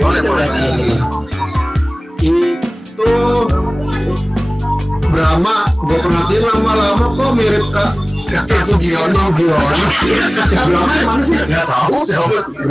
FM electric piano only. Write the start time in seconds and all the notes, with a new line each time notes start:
Already playing: D4 E4 A4
0.00 F#3 C4 D4 E4 A4
3.05 G3 B3 D4 F#4 A4
3.48 G3 B3 D4 F#4 A4
6.53 G3 B3 D4 F#4 A4
6.96 G3 B3 D4 F#4 A4
10.01 G3 B3 D4 A4
10.44 F#3 C4 D4 E4 A4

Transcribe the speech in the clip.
Cacat. Itu Brahma, gue perhatiin lama-lama kok mirip kak Kakak Sugiono Giono. si Brahma yang mana sih? Gak tahu siapa